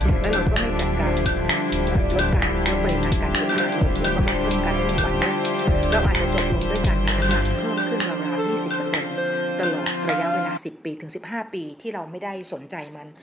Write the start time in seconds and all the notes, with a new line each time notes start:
Already playing: D3 F3 D4 E4 E5
0.01 C2, closed hi-hat
0.05 D1 G3, kick
0.09 F4 C5
0.24 closed hi-hat
0.33 open hi-hat, claves
0.47 kick
0.56 finger snap
0.70 G4
0.79 D1, open hi-hat
0.99 G3 F4
1.06 C5
1.17 closed hi-hat
1.26 kick, open hi-hat, claves
1.49 finger snap
1.72 D1, open hi-hat
1.87 closed hi-hat
1.92 D1 G3 F4, kick
2.00 D5
2.10 closed hi-hat
2.19 open hi-hat, claves
2.33 kick
2.42 finger snap
2.65 D1, finger snap, open hi-hat
2.89 open hi-hat
3.03 closed hi-hat
3.12 kick, open hi-hat
3.35 finger snap
3.49 claves
3.56 G3 F4 C5, open hi-hat, claves
3.72 closed hi-hat
3.78 D1 G3 F4, kick
3.86 C5
3.96 closed hi-hat
4.04 open hi-hat, claves
4.19 kick
4.28 finger snap
4.51 D1, open hi-hat
4.71 G3 F4
4.79 C5
4.89 closed hi-hat
4.98 kick, open hi-hat, claves
5.22 finger snap
5.45 open hi-hat
5.59 closed hi-hat
5.64 D1 G3 F4, kick
5.72 D5
5.83 closed hi-hat
5.92 open hi-hat, claves
6.05 kick
6.15 finger snap
6.37 D1, finger snap, open hi-hat
6.52 kick
6.61 open hi-hat
6.76 closed hi-hat
6.84 G1, kick, open hi-hat
7.08 finger snap
7.22 claves
7.29 G3 F4, open hi-hat, claves
7.33 C5
7.45 G1, closed hi-hat
7.50 F3 F5
7.54 D4 C5
7.77 C4, claves
8.00 finger snap
8.39 A4
8.44 F4
8.71 claves
8.94 finger snap
9.17 C5
9.63 claves
9.86 finger snap
10.09 F5, finger snap
10.23 F5